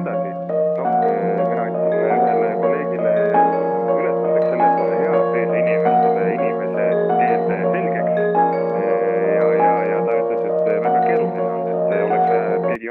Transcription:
Already playing: harp F3 A#3 C#4
0.13 grand piano C#5
0.49 marimba A#4, grand piano D#5
0.85 bassoon F#2, harp A#3, grand piano F#5
1.02 marimba A#4
1.21 harp F3
1.38 grand piano C#5
1.74 grand piano D#5
1.92 marimba G#4
2.10 harp A#3, grand piano F#5
2.27 marimba A#4
2.46 harp F3
2.63 grand piano C#5
2.99 grand piano D#5
3.17 marimba G#4
3.34 bassoon A#2, harp C#4, grand piano G#5
3.53 marimba C#5
3.70 harp F3
3.88 grand piano C#5
4.24 grand piano D#5
4.42 marimba A#4
4.60 harp C#4, grand piano G#5
4.78 marimba C#5
4.96 harp F3
5.13 grand piano C#5
5.49 grand piano D#5
5.67 marimba A#4
5.85 bassoon F#2, harp A#3, grand piano F#5
6.03 marimba A#4
6.21 harp F3
6.38 grand piano C#5
6.74 grand piano D#5
6.92 marimba G#4
7.09 harp A#3, grand piano F#5
7.28 marimba A#4
7.46 harp F3
7.63 grand piano C#5
7.99 grand piano D#5
8.17 marimba G#4
8.35 bassoon A#2, harp C#4, grand piano G#5
8.53 marimba C#5
8.71 harp F3
8.88 grand piano C#5
9.24 grand piano D#5
9.42 marimba A#4
9.60 harp C#4, grand piano G#5
9.77 marimba C#5
9.96 harp F3
10.13 grand piano C#5
10.49 grand piano D#5
10.67 marimba A#4
10.85 bassoon F#2, harp A#3, grand piano F#5
11.03 marimba A#4
11.20 harp F3
11.38 grand piano C#5
11.74 grand piano D#5
11.92 marimba G#4
12.10 harp A#3, grand piano F#5
12.28 marimba A#4
12.46 harp F3
12.63 grand piano C#5

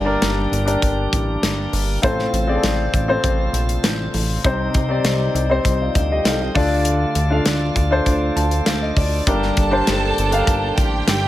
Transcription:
Already playing: analog synth bass G1, grand piano G2 D4 G4 A#4 D5, tonewheel organ D3 A#3 G4
0.05 grand piano D4 G4 A#4 D5
0.22 analog synth bass G1, snare, closed hi-hat
0.52 analog synth bass G1, closed hi-hat
0.65 grand piano D4 G4 A#4 D5, closed hi-hat
0.82 analog synth bass G1, kick, closed hi-hat
1.13 analog synth bass A1, kick, closed hi-hat
1.43 analog synth bass G1, snare, closed hi-hat
1.73 analog synth bass G1, open hi-hat
2.02 analog synth bass A1, grand piano A2 C4 F4 A4 C5, tonewheel organ C3 A3 F4, kick, closed hi-hat
2.19 snare
2.33 analog synth bass A1, closed hi-hat
2.47 grand piano C4 F4 G#4 D5
2.55 grand piano A4
2.63 analog synth bass A1, snare, closed hi-hat
2.94 analog synth bass A1, kick, closed hi-hat
3.08 grand piano C4 F4 A4 C5
3.24 analog synth bass A1, kick, closed hi-hat
3.53 analog synth bass A#1, closed hi-hat
3.69 closed hi-hat
3.83 analog synth bass A1, snare, closed hi-hat
4.14 analog synth bass A1, open hi-hat
4.44 analog synth bass C2, grand piano C3 C4 D#4 G4 C5, tonewheel organ G3 D#4, kick, closed hi-hat
4.74 analog synth bass C2, kick, closed hi-hat
4.89 grand piano C4 D#4 G4 D5
5.04 analog synth bass C2, snare, closed hi-hat
5.35 analog synth bass C2, closed hi-hat
5.50 grand piano C4 D#4 G4 C5
5.65 analog synth bass C2, kick, closed hi-hat
5.81 grand piano F4 D5
5.95 analog synth bass D2, kick, closed hi-hat
6.12 grand piano G4 D#5
6.25 analog synth bass C2, grand piano A4 F5, snare, closed hi-hat
6.42 grand piano G4 D#5
6.55 analog synth bass D2, grand piano D3 D4 F4 A4 D5, tonewheel organ D3 A3 F4, kick, open hi-hat
6.85 closed hi-hat
7.15 analog synth bass D2, closed hi-hat
7.30 grand piano D4 F4 A4 F5
7.46 analog synth bass D2, snare, closed hi-hat
7.76 analog synth bass D2, kick, closed hi-hat
7.91 grand piano D4 F4 A4 C5
8.06 analog synth bass D2, kick, closed hi-hat
8.36 analog synth bass D2, grand piano A5, closed hi-hat
8.51 closed hi-hat
8.66 analog synth bass D2, grand piano F5, snare, closed hi-hat
8.82 grand piano D#5
8.96 analog synth bass D2, grand piano D5, kick, open hi-hat
9.27 analog synth bass G1, grand piano G2 D4 G4 A#4 D5, tonewheel organ A#3 G4, violin section A4 A5, kick, closed hi-hat
9.43 snare
9.57 analog synth bass G1, kick, closed hi-hat
9.71 grand piano D4 G4 A#4 C5
9.87 analog synth bass G1, snare, closed hi-hat
10.18 analog synth bass G1, closed hi-hat
10.31 grand piano D4 G4 A#4 F5, closed hi-hat
10.47 analog synth bass G1, kick, closed hi-hat
10.77 analog synth bass A1, violin section G4 G5, kick, closed hi-hat
11.07 analog synth bass G1, snare, closed hi-hat

